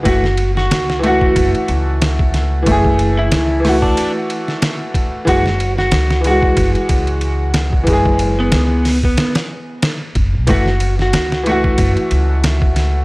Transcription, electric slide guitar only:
X:1
M:4/4
L:1/16
Q:"Swing 16ths" 1/4=92
K:F#m
V:1 name="Electric slide guitar"
F3 F3 F3 z6 z | z3 E4 D2 z6 z | F3 F3 F3 z6 z | z3 B,4 B,2 z6 z |
F3 F3 F3 z6 z |]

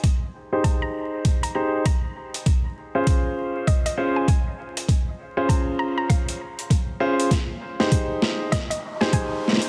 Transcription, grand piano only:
X:1
M:4/4
L:1/16
Q:"Swing 16ths" 1/4=99
K:Dblyd
V:1 name="Grand piano"
z3 [EGAc]6- [EGAc] [EGAc]2 z4 | z3 [DFAc]6- [DFAc] [DFAc]2 z4 | z3 [DFAc]6- [DFAc] z4 [DFAc]2 | z3 [EGAc]4- [EGAc] z3 [EGAc]4- [EGAc] |]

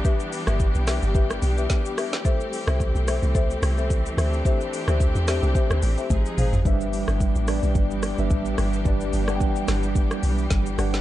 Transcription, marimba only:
X:1
M:4/4
L:1/16
Q:"Swing 16ths" 1/4=109
K:G
V:1 name="Marimba"
[GBe]3 [GBe] z2 [GBe] z [GBe] z2 [GBe] z2 [GBe] z | [Ace]3 [Ace] z2 [Ace] z [Ace] z2 [Ace] z2 [Gce] z | [Gce]3 [Gce] z2 [Gce] z [Gce] z2 [Gce] z2 [_Ac=f] z | z16 |
z16 |]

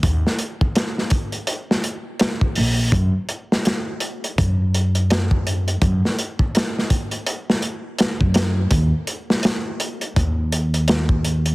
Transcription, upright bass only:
X:1
M:4/4
L:1/16
Q:"Swing 16ths" 1/4=83
K:Ebm
V:1 name="Upright bass" clef=bass
E,, z12 z B,,,2 | G,, z6 z G,,8 | G,, z12 G,,3 | E,, z6 z E,,8 |]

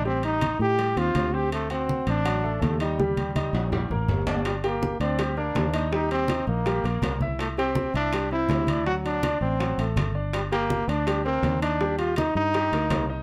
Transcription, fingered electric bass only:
X:1
M:4/4
L:1/8
Q:1/4=163
K:Gm
V:1 name="Fingered electric bass" clef=bass
A,,,3 A,,2 E,, D,,2- | D,,3 A,,,3 E,,2- | E,,3 B,,,2 A,,, G,,,2- | G,,,3 D,,3 E,,2- |
E,,3 B,,,2 B,,, C,,2- | C,,3 C,,3 D,,2- | D,,3 A,,,2 A,,, G,,,2- | G,,,3 D,,3 E,,2- |
E,,3 G,,2 D,, C,,2 |]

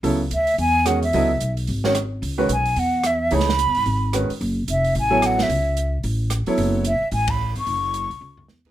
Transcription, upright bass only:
X:1
M:4/4
L:1/8
Q:"Swing" 1/4=220
K:C#m
V:1 name="Upright bass" clef=bass
C,,2 =D,,2 E,,4 | C,,2 B,,,2 G,,,4 | C,,2 B,,,2 E,,4 | C,,2- (3C,, E,, G,, G,,,3 z |
F,,,2 ^E,,,2 A,,,4 | C,,4 A,,,3 z | F,,,3 z A,,,3 G,,, | F,,,3 C,, C,,2 E,,2 |]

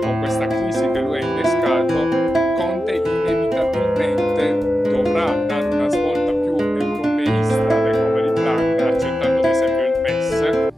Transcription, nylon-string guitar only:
X:1
M:4/4
L:1/16
Q:1/4=68
K:Am
V:1 name="Nylon-string guitar"
A,, C E C2 E, E C E, C E C2 E, E C | ^G,, D ^E D2 ^G, E D G, D E D2 G, E D | A,, C E C2 E, E C E, C E C2 E, E C |]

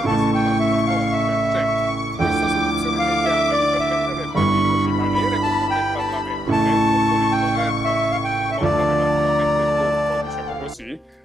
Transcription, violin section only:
X:1
M:4/4
L:1/8
Q:1/4=112
K:Dm
V:1 name="Violin section"
^c'6 c'2 | d'8 | =b8 | ^c'8 |
a2 b2 a2 g f |]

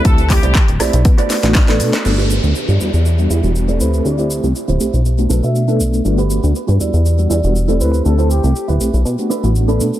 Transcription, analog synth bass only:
X:1
M:4/4
L:1/16
Q:"Swing 16ths" 1/4=120
K:G
V:1 name="Analog synth bass" clef=bass
D,,3 C,, z D,,, B,,, B,,, B,, z2 A,,,3 B,, z | G,,,3 D,, z G,, E,, E,,3 E,, E,,,3 D,,2 | D,,3 C,, z D,,, B,,, B,,,3 B,,, B,,3 B,,,2 | G,,,3 D,, z G,, E,, E,,3 E,, E,,,3 D,,2 |
D,,3 C,, z D,,, B,,, B,,, B,, z2 A,,,3 B,, z |]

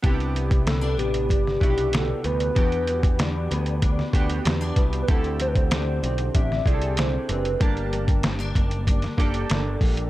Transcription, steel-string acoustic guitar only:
X:1
M:4/4
L:1/16
Q:1/4=95
K:Clyd
V:1 name="Steel-string acoustic guitar"
[C,G]2 B,2 C D B,2 D2 G2 D2 B,2 | [E,G]2 B,2 D2 B,2 D2 G2 C D B,2 | [D,G]2 C2 D2 C2 D2 G2 D2 C2 | G,2 _B,2 C D B,2 D2 A2 D2 B,2 |]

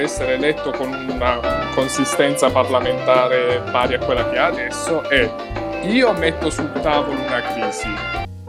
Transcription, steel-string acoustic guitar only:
X:1
M:4/4
L:1/8
Q:1/4=175
K:C
V:1 name="Steel-string acoustic guitar"
[E,G,CE]2 [E,G,CE]2 z2 [G,B,F] [B,F] | [C,E,G,DE]2 [E,G,DE]2 z2 [D,A,CF] [A,CF] | [E,G,CE]2 [E,G,CE]2 z2 [G,B,F] [B,F] | [C,E,G,DE]2 [E,G,DE]2 z2 [D,A,CF] [A,CF] |
[E,G,CE]2 [E,G,CE]2 z2 [G,B,F] [B,F] | [C,E,G,DE]2 [E,G,DE]2 z2 [D,A,CF] [A,CF] |]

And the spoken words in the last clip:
essere eletto con una consistenza parlamentare pari a quella che ha adesso, è io metto sul tavolo una crisi